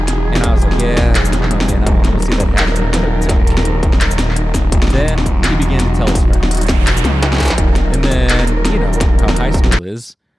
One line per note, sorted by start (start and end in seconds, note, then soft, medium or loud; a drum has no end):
0.00 0.42 E1 loud
0.00 9.79 F#3 medium
0.00 9.79 D#4 medium
0.00 1.86 G#4 medium
0.08 snare medium
0.08 closed hi-hat medium
0.36 snare medium
0.36 shaker soft
0.44 1.14 D#1 medium
0.44 kick loud
0.44 closed hi-hat medium
0.62 closed hi-hat soft
0.72 snare soft
0.80 closed hi-hat medium
0.97 kick loud
0.97 snare medium
0.97 closed hi-hat soft
1.15 1.85 E1 medium
1.15 clap loud
1.15 closed hi-hat medium
1.25 shaker medium
1.33 snare medium
1.33 closed hi-hat soft
1.33 shaker soft
1.43 clap soft
1.51 closed hi-hat medium
1.61 snare medium
1.69 kick medium
1.69 shaker medium
1.87 3.28 D#1 loud
1.87 4.71 A#4 medium
1.87 kick loud
1.87 closed hi-hat medium
2.04 snare soft
2.04 closed hi-hat soft
2.22 closed hi-hat medium
2.32 snare medium
2.40 kick medium
2.40 closed hi-hat soft
2.40 shaker soft
2.58 clap loud
2.58 closed hi-hat medium
2.68 snare soft
2.76 closed hi-hat soft
2.76 shaker soft
2.94 snare medium
2.94 closed hi-hat medium
3.22 shaker soft
3.29 4.71 D#1 loud
3.29 kick loud
3.29 snare medium
3.29 closed hi-hat medium
3.47 closed hi-hat soft
3.57 snare medium
3.65 closed hi-hat medium
3.83 kick loud
3.83 closed hi-hat soft
3.93 snare medium
4.01 clap loud
4.01 closed hi-hat medium
4.11 shaker medium
4.19 snare medium
4.19 closed hi-hat soft
4.19 shaker soft
4.29 clap soft
4.31 clap soft
4.33 clap soft
4.35 clap soft
4.35 closed hi-hat medium
4.54 kick medium
4.54 snare medium
4.54 shaker medium
4.72 5.63 D#1 loud
4.72 7.57 F#4 medium
4.72 kick loud
4.72 closed hi-hat medium
4.82 snare medium
4.84 snare medium
4.88 snare medium
4.90 snare soft
4.90 closed hi-hat soft
4.94 snare soft
4.96 snare soft
5.08 closed hi-hat medium
5.18 snare medium
5.26 kick medium
5.26 closed hi-hat soft
5.26 shaker soft
5.44 clap loud
5.44 snare medium
5.44 closed hi-hat medium
5.61 6.14 E1 medium
5.61 closed hi-hat soft
5.61 shaker soft
5.80 snare medium
5.80 closed hi-hat medium
6.08 snare medium
6.08 shaker soft
6.15 6.86 D#1 medium
6.15 kick loud
6.15 closed hi-hat medium
6.15 noise sweep medium
6.33 closed hi-hat soft
6.43 snare medium
6.51 closed hi-hat medium
6.55 closed hi-hat medium
6.57 closed hi-hat soft
6.61 closed hi-hat soft
6.63 closed hi-hat soft
6.67 kick loud
6.67 snare medium
6.67 closed hi-hat soft
6.69 closed hi-hat soft
6.69 shaker soft
6.87 7.04 E1 medium
6.87 clap loud
6.87 closed hi-hat medium
6.97 shaker medium
7.04 7.49 C#2 medium
7.04 snare medium
7.04 closed hi-hat soft
7.04 high tom medium
7.04 shaker soft
7.23 snare medium
7.23 closed hi-hat medium
7.33 snare soft
7.33 snare medium
7.35 snare soft
7.36 snare soft
7.38 kick medium
7.38 snare soft
7.40 snare medium
7.40 closed hi-hat soft
7.40 shaker soft
7.43 snare medium
7.43 shaker soft
7.45 snare medium
7.45 shaker soft
7.48 snare medium
7.48 shaker medium
7.50 snare medium
7.58 9.00 D#1 loud
7.58 9.79 A#4 medium
7.58 kick loud
7.58 closed hi-hat medium
7.76 snare medium
7.76 closed hi-hat soft
7.94 closed hi-hat medium
8.04 snare medium
8.11 kick medium
8.11 closed hi-hat soft
8.11 shaker soft
8.29 clap loud
8.29 closed hi-hat medium
8.40 snare medium
8.47 closed hi-hat soft
8.47 shaker soft
8.65 snare medium
8.65 closed hi-hat medium
8.93 shaker soft
9.01 9.79 D#1 loud
9.01 kick loud
9.01 snare medium
9.01 closed hi-hat medium
9.19 closed hi-hat soft
9.29 snare medium
9.36 closed hi-hat medium
9.54 kick loud
9.54 closed hi-hat soft
9.64 snare medium
9.72 clap loud
9.72 closed hi-hat medium